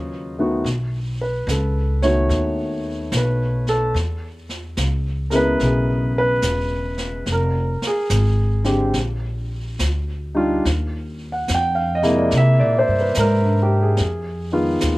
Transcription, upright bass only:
0.00 0.62 D#2 medium
0.64 1.44 B1 medium
1.47 2.27 C#2 medium
2.29 3.09 D#2 medium
3.12 3.92 B1 medium
3.94 4.75 E2 medium
4.77 5.57 C#2 medium
5.61 6.41 B1 medium
6.43 7.24 E1 medium
7.27 7.78 F1 medium
7.82 muted upright bass stroke soft
8.10 8.92 G#1 medium
8.94 9.76 A#1 medium
9.80 10.61 D2 medium
10.65 11.46 D#2 medium
11.49 12.30 F2 medium
12.33 12.61 C3 medium
12.61 12.87 A#2 soft
12.88 13.13 G2 medium
13.17 13.97 G#2 medium
14.00 14.79 F2 medium
14.82 14.97 D#2 medium

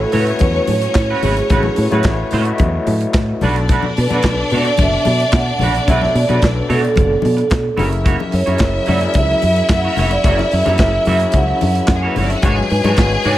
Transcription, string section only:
0.00 3.10 C#4 medium
0.00 3.10 C#5 loud
3.42 7.47 D4 loud
3.42 7.48 D5 loud
7.79 11.85 E4 medium
7.79 11.85 E5 loud
11.95 12.02 G#3 medium
11.95 12.02 G#4 medium
12.02 12.09 A#3 medium
12.02 12.09 A#4 medium
12.09 12.16 B3 medium
12.09 12.16 B4 medium
12.16 12.23 C#4 medium
12.16 12.23 C#5 medium
12.24 12.30 D4 medium
12.24 12.30 D5 medium
12.30 12.36 E4 medium
12.30 12.37 E5 medium
12.36 12.43 F#4 medium
12.36 12.43 F#5 medium
12.42 13.37 G#4 loud
12.42 13.37 G#5 loud

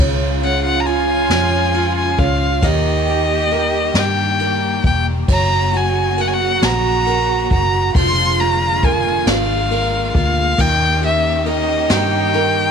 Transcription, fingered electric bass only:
0.00 1.26 C#2 loud
1.30 2.14 F2 medium
2.18 2.60 C#2 medium
2.62 3.91 D#2 loud
3.94 4.80 G2 medium
4.84 5.26 E1 medium
5.28 6.58 F#1 loud
6.62 7.47 A#1 medium
7.51 7.92 F#1 medium
7.94 9.23 F1 loud
9.26 10.10 G#1 loud
10.15 10.56 D2 medium
10.58 11.85 D#2 loud
11.90 12.70 G2 medium

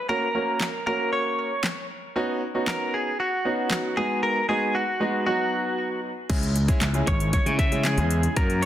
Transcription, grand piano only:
0.09 0.25 A#3 medium
0.09 0.25 C#4 medium
0.09 0.25 F#4 medium
0.09 0.25 A#4 medium
0.35 0.66 A#3 medium
0.35 0.66 C#4 medium
0.35 0.66 F#4 medium
0.35 0.66 A#4 medium
0.86 1.49 A#3 medium
0.86 1.49 C#4 medium
0.86 1.49 F#4 medium
0.86 1.50 A#4 medium
2.16 2.39 B3 medium
2.16 2.39 C#4 medium
2.16 2.39 D#4 medium
2.16 2.39 F#4 loud
2.54 3.09 B3 medium
2.54 3.10 C#4 medium
2.54 3.10 D#4 medium
2.54 3.10 F#4 medium
3.45 3.92 B3 medium
3.45 3.92 C#4 medium
3.45 3.92 D#4 medium
3.45 3.92 F#4 medium
3.97 4.38 G#3 medium
3.97 4.38 B3 medium
3.97 4.38 D#4 medium
3.97 4.38 F#4 medium
4.48 4.80 G#3 medium
4.48 4.80 B3 medium
4.48 4.80 D#4 medium
4.48 4.80 F#4 medium
5.00 5.26 G#3 medium
5.00 5.25 B3 medium
5.00 5.25 D#4 medium
5.00 5.25 F#4 medium
5.26 6.09 F#3 medium
5.26 6.09 B3 medium
5.26 6.09 D#4 medium
5.26 6.09 F#4 medium
6.29 6.53 G#3 medium
6.29 6.53 C#4 medium
6.29 6.53 E4 medium
6.29 6.53 G#4 medium
6.68 6.84 G#3 medium
6.68 6.84 C#4 medium
6.68 6.84 E4 medium
6.68 6.84 G#4 medium
6.94 7.26 G#3 medium
6.94 7.26 C#4 medium
6.94 7.26 E4 medium
6.94 7.26 G#4 medium
7.46 7.62 G#3 medium
7.46 7.62 C#4 medium
7.46 7.62 E4 medium
7.46 7.62 G#4 medium
7.72 7.87 G#3 medium
7.72 7.88 C#4 medium
7.72 7.88 E4 medium
7.72 7.88 G#4 medium
7.98 8.21 G#3 medium
7.98 8.21 C#4 medium
7.98 8.21 E4 medium
7.98 8.21 G#4 medium
8.36 8.60 A#3 medium
8.36 8.60 C#4 medium
8.36 8.60 F#4 medium
8.36 8.60 A#4 medium

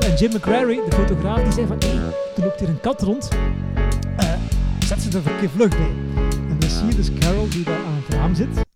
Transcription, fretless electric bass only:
0.92 1.32 D2 loud
1.37 1.77 D2 loud
1.82 2.09 E2 medium
3.32 4.18 F#1 loud
4.22 4.49 A1 medium
4.52 4.92 F#1 medium
4.97 5.10 G#1 medium
5.72 6.58 C#2 loud
6.62 6.89 E2 medium
6.92 7.32 C#2 medium
7.37 7.50 D2 medium
8.12 8.64 A1 loud

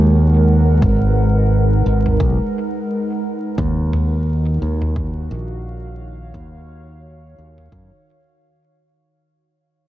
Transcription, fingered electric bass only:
0.00 0.80 D#2 medium
0.82 1.83 G#1 medium
1.86 2.17 G#1 medium
2.20 2.37 B1 medium
3.58 4.59 D#2 medium
4.62 5.28 D#2 medium
5.31 6.31 A#1 medium
6.34 7.35 D#2 medium
7.38 7.69 D#2 medium
7.72 7.89 F#2 medium

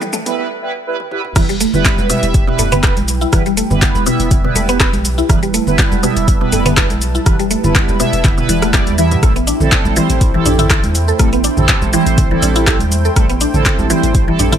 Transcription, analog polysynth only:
0.26 0.36 G3 loud
0.26 0.36 B3 medium
0.26 0.36 E4 medium
0.26 0.36 B4 loud
0.38 0.47 G3 medium
0.38 0.47 B3 medium
0.38 0.47 E4 medium
0.38 0.47 B4 loud
0.62 0.72 G3 medium
0.62 0.72 B3 medium
0.62 0.72 E4 medium
0.62 0.72 B4 loud
0.87 0.96 G3 medium
0.87 0.96 B3 medium
0.87 0.96 E4 medium
0.87 0.96 B4 loud
1.11 1.21 G3 medium
1.11 1.21 B3 medium
1.11 1.21 E4 medium
1.11 1.21 B4 loud
1.36 1.46 G3 medium
1.36 1.46 B3 medium
1.36 1.46 E4 medium
1.36 1.46 B4 loud
1.74 2.07 G3 loud
1.74 2.07 B3 medium
1.74 2.07 E4 medium
1.74 2.07 B4 loud
2.10 2.44 G3 loud
2.10 2.44 B3 medium
2.10 2.44 E4 medium
2.10 2.44 E5 loud
2.47 2.81 G3 medium
2.47 2.81 B3 medium
2.47 2.81 E4 medium
2.47 2.81 B4 loud
2.83 2.93 G3 medium
2.83 2.93 B3 medium
2.83 2.93 E4 medium
2.83 2.93 B4 loud
3.33 3.42 G3 medium
3.33 3.42 B3 medium
3.33 3.42 E4 medium
3.33 3.42 B4 loud
3.70 4.04 G3 loud
3.70 4.04 B3 medium
3.70 4.04 E4 medium
3.70 4.04 B4 loud
4.06 4.41 G3 medium
4.06 4.41 B3 medium
4.06 4.41 E4 medium
4.06 4.41 E5 loud
4.44 4.78 G3 medium
4.44 4.78 B3 medium
4.44 4.78 E4 medium
4.44 4.78 B4 loud
4.80 4.90 G3 medium
4.80 4.90 B3 medium
4.80 4.90 E4 medium
4.80 4.90 B4 loud
5.30 5.39 G3 medium
5.30 5.39 B3 medium
5.30 5.39 E4 medium
5.30 5.39 B4 loud
5.67 6.01 G3 loud
5.67 6.01 B3 medium
5.67 6.01 E4 medium
5.67 6.01 B4 loud
6.03 6.38 G3 loud
6.03 6.38 B3 medium
6.03 6.38 E4 medium
6.03 6.38 E5 loud
6.41 6.74 G3 medium
6.41 6.74 B3 medium
6.41 6.74 E4 medium
6.41 6.74 B4 loud
6.77 6.87 G3 medium
6.77 6.87 B3 medium
6.77 6.87 E4 medium
6.77 6.87 B4 loud
7.26 7.36 G3 medium
7.26 7.36 B3 medium
7.26 7.36 E4 medium
7.26 7.36 B4 loud
7.64 7.97 G3 loud
7.64 7.97 B3 medium
7.64 7.97 E4 medium
7.64 7.97 B4 loud
8.00 8.35 G3 medium
8.00 8.35 B3 medium
8.00 8.35 E4 medium
8.00 8.35 E5 loud
8.38 8.71 G3 medium
8.38 8.71 B3 medium
8.38 8.71 E4 medium
8.38 8.71 B4 loud
8.73 8.95 G3 medium
8.73 8.95 B3 medium
8.73 8.95 E4 medium
8.73 8.95 D5 loud
8.98 9.20 G3 loud
8.98 9.20 B3 medium
8.98 9.20 E4 medium
8.98 9.20 E5 loud
9.23 9.33 G3 medium
9.23 9.33 C4 medium
9.23 9.33 E4 medium
9.23 9.33 A4 loud
9.61 9.94 G3 loud
9.61 9.94 C4 medium
9.61 9.94 E4 medium
9.61 9.94 A4 loud
9.97 10.31 G3 loud
9.97 10.31 C4 medium
9.97 10.31 E4 medium
9.97 10.31 C5 loud
10.34 10.68 G3 medium
10.34 10.68 C4 medium
10.34 10.68 E4 medium
10.34 10.68 A4 loud
10.70 10.80 G3 medium
10.70 10.80 C4 medium
10.70 10.80 E4 medium
10.70 10.80 A4 loud
11.20 11.29 G3 medium
11.20 11.29 C4 medium
11.20 11.29 E4 medium
11.20 11.29 A4 loud
11.57 11.91 G3 loud
11.57 11.91 C4 medium
11.57 11.91 E4 medium
11.57 11.91 A4 loud
11.93 12.28 G3 medium
11.93 12.28 C4 medium
11.93 12.28 E4 medium
11.93 12.28 C5 loud
12.31 12.65 G3 medium
12.31 12.64 C4 medium
12.31 12.64 E4 medium
12.31 12.65 A4 loud
12.67 12.77 G3 medium
12.67 12.77 C4 medium
12.67 12.77 E4 medium
12.67 12.77 A4 loud
13.17 13.26 G3 medium
13.17 13.26 C4 medium
13.17 13.26 E4 medium
13.17 13.26 A4 loud
13.54 13.87 G3 loud
13.54 13.87 C4 medium
13.54 13.87 E4 medium
13.54 13.87 A4 loud
13.90 14.25 G3 loud
13.90 14.25 C4 medium
13.90 14.25 E4 medium
13.90 14.25 C5 loud
14.28 14.58 G3 medium
14.28 14.58 C4 medium
14.28 14.58 E4 medium
14.28 14.58 A4 loud

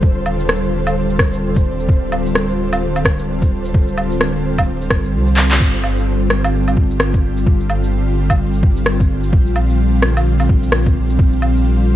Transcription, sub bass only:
0.03 1.87 D#1 loud
1.89 3.73 D1 loud
3.74 4.92 D1 loud
4.91 5.16 G1 loud
5.14 5.59 C2 medium
5.61 7.45 G1 loud
7.47 9.31 G1 loud
9.33 11.18 A#1 loud
11.19 11.96 A#1 loud

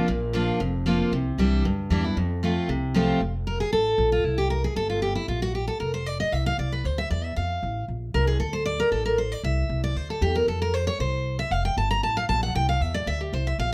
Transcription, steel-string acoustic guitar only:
0.08 0.58 A#2 medium
0.33 0.59 F3 loud
0.33 0.59 A#3 medium
0.33 0.59 D4 loud
0.33 0.59 F4 medium
0.60 1.10 F2 loud
0.86 1.11 F3 loud
0.86 1.11 A#3 loud
0.86 1.12 D4 medium
0.86 1.12 F4 medium
1.13 1.62 C3 medium
1.38 1.63 E3 medium
1.38 1.63 G3 loud
1.38 1.64 D4 medium
1.38 1.64 E4 loud
1.65 2.14 G2 medium
1.90 2.03 E3 medium
1.90 2.04 G3 medium
1.90 2.04 D4 medium
1.90 2.03 E4 medium
2.04 2.17 D4 soft
2.04 2.16 E4 medium
2.17 2.66 F2 medium
2.43 2.67 F3 medium
2.43 2.68 A3 medium
2.43 2.68 C4 medium
2.43 2.68 F4 medium
2.69 3.18 C3 medium
2.94 3.19 F3 medium
2.94 3.20 A3 medium
2.94 3.20 C4 medium
2.94 3.20 F4 loud
3.47 3.60 A#4 medium
3.60 3.72 G#4 loud
3.73 4.09 A4 loud
4.12 4.25 F4 medium
4.25 4.38 E4 medium
4.38 4.50 G4 medium
4.50 4.63 A#4 medium
4.64 4.76 G#4 medium
4.76 4.89 A4 loud
4.90 5.02 F4 medium
5.02 5.15 G4 medium
5.15 5.28 E4 medium
5.28 5.41 F4 medium
5.42 5.54 F#4 loud
5.55 5.67 G4 medium
5.68 5.79 A4 medium
5.80 5.93 A#4 medium
5.94 6.06 C5 medium
6.06 6.19 D5 loud
6.20 6.32 D#5 loud
6.32 6.45 E5 medium
6.46 6.58 F5 loud
6.59 6.72 D5 medium
6.72 6.85 B4 medium
6.85 6.98 C5 medium
6.98 7.10 E5 loud
7.11 7.24 D5 medium
7.24 7.36 E5 loud
7.36 7.85 F5 medium
8.14 8.27 A#4 medium
8.27 8.39 G#4 medium
8.40 8.53 A4 medium
8.53 8.65 C5 loud
8.66 8.79 D5 loud
8.80 8.91 A#4 loud
8.92 9.05 A4 medium
9.05 9.18 A#4 medium
9.18 9.32 C5 medium
9.32 9.44 D5 loud
9.44 9.81 E5 loud
9.84 9.96 D5 loud
9.96 10.09 C5 medium
10.10 10.22 A4 medium
10.22 10.35 G4 medium
10.36 10.47 A#4 medium
10.48 10.61 A4 medium
10.62 10.74 A#4 loud
10.74 10.87 C5 medium
10.87 10.99 C#5 loud
11.00 11.36 C5 medium
11.39 11.51 E5 loud
11.51 11.64 F5 medium
11.65 11.77 G5 medium
11.78 11.90 A5 medium
11.91 12.03 A#5 loud
12.03 12.16 A5 medium
12.17 12.24 F5 loud
12.29 12.42 A5 loud
12.43 12.55 F#5 medium
12.55 12.68 G5 loud
12.69 12.81 F5 loud
12.81 12.94 E5 medium
12.94 13.07 D5 medium
13.07 13.20 E5 loud
13.21 13.33 G4 medium
13.34 13.46 C5 loud
13.47 13.59 E5 medium
13.59 13.72 F5 loud

